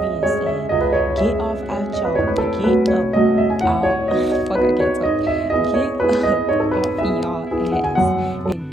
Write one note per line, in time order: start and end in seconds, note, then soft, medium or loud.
0.00 0.20 G#3 soft
0.00 0.20 C#4 soft
0.00 0.20 G#4 soft
0.00 0.23 D#5 medium
0.23 0.69 G#3 soft
0.23 0.69 C#4 soft
0.23 0.69 G#4 soft
0.23 0.48 C#5 medium
0.46 0.71 E5 medium
0.69 1.18 C#2 medium
0.69 0.82 D#5 medium
0.81 0.94 B4 medium
0.93 1.18 C#5 medium
1.18 1.66 G#3 soft
1.18 1.66 C#4 soft
1.18 1.66 G#4 soft
1.18 1.93 E5 medium
1.71 2.14 G#3 soft
1.71 2.14 C#4 soft
1.71 2.14 G#4 soft
1.93 2.05 D#5 medium
2.05 2.17 B4 medium
2.15 2.63 A2 medium
2.15 2.28 C#5 medium
2.27 2.40 B4 medium
2.38 2.63 A4 medium
2.64 3.11 A3 soft
2.64 3.11 C#4 soft
2.64 3.11 F#4 soft
2.64 2.89 B4 medium
2.88 3.14 C#5 medium
3.13 3.59 A3 soft
3.13 3.59 C#4 soft
3.13 3.59 F#4 soft
3.13 3.38 D#5 medium
3.38 3.50 E5 medium
3.50 3.62 G#5 medium
3.61 4.08 A2 medium
3.61 3.85 F#5 medium
3.83 4.08 C#5 medium
4.08 4.54 B3 soft
4.08 4.54 D#4 soft
4.08 4.54 F#4 soft
4.08 4.32 D#5 medium
4.32 4.56 C#5 medium
4.55 5.01 B3 soft
4.55 5.01 D#4 soft
4.55 5.02 F#4 soft
4.55 4.80 B4 medium
4.80 5.04 C#5 medium
5.03 5.51 G#2 medium
5.03 5.27 D#5 medium
5.27 5.51 E5 medium
5.50 5.96 B3 soft
5.50 5.96 E4 soft
5.50 5.97 G#4 soft
5.50 5.75 D#5 medium
5.74 5.99 C#5 medium
6.00 6.45 B3 soft
6.00 6.45 E4 soft
6.00 6.45 G#4 medium
6.00 6.24 B4 medium
6.23 6.47 D#5 medium
6.49 6.98 G#2 medium
6.49 6.60 C#5 medium
6.60 6.73 A4 medium
6.71 6.98 B4 medium
6.98 7.46 B3 soft
6.98 7.46 E4 soft
6.98 7.46 G#4 soft
6.98 7.73 E5 medium
7.51 7.94 B3 soft
7.51 7.94 E4 soft
7.51 7.94 G#4 medium
7.72 7.84 F#5 medium
7.84 7.96 G#5 medium
7.95 8.43 F#2 medium
7.95 8.52 F#5 medium
8.45 8.52 F#3 soft
8.45 8.52 C#4 soft
8.45 8.52 A4 soft